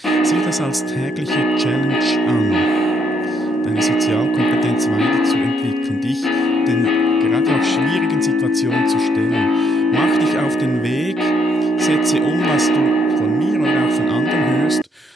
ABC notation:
X:1
M:4/4
L:1/8
Q:1/4=97
K:G#phr
V:1 name="Clean electric guitar"
[G,,D,F,B,DG] [F,B,DG]3 [F,B,DG]2 [F,B,DG]2 | [G,,D,F,B,DG]4 [F,B,DG]2 [F,B,DG]2 | [C,E,B,CG] [B,CG]3 [E,B,CG]2 [E,B,CG]2 | [F,,C,E,A,CA] [E,A,CA]3 [E,A,CA]2 [E,A,CA]2 |
[G,,D,F,B,DG] [F,B,DG]3 [F,B,DG]2 [F,B,DG]2 | [G,,D,F,B,DG]4 [F,B,DG]2 [F,B,DG]2 |]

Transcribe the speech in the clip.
Sieh das als tägliche Challenge an, deine Sozialkompetenz weiterzuentwickeln, dich den gerade auch schwierigen Situationen zu stellen. Mach dich auf den Weg, setze um, was du von mir oder auch von anderen hörst